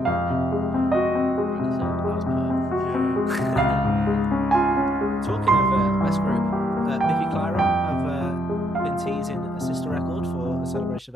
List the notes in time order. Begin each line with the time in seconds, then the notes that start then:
0.05 F2 F5
0.30 C3
0.52 G#3
0.74 C4
0.92 F#4 D#5
1.15 C4
1.38 G#3
1.59 C3
1.81 F2
2.05 G#3
2.26 C3
2.50 C4
2.71 F#4
2.94 C4
3.16 G#3
3.39 C3
3.55 C#2 F5
3.85 G#2
4.07 G#3
4.31 C#4
4.51 F4 G#5
4.77 C#4
5.01 G#3
5.27 G#2
5.48 C2 C6
5.76 G2
6.01 E3
6.27 A#3
6.53 G4
6.77 A#3
7.01 E3 G5
7.32 G2
7.55 F2
7.59 G5
7.91 C3
8.21 F3
8.49 G#3
8.75 F5
8.79 F4
9.06 G#3
9.34 F3
9.61 C3
9.90 F2
10.19 F3
10.45 C3
10.74 G#3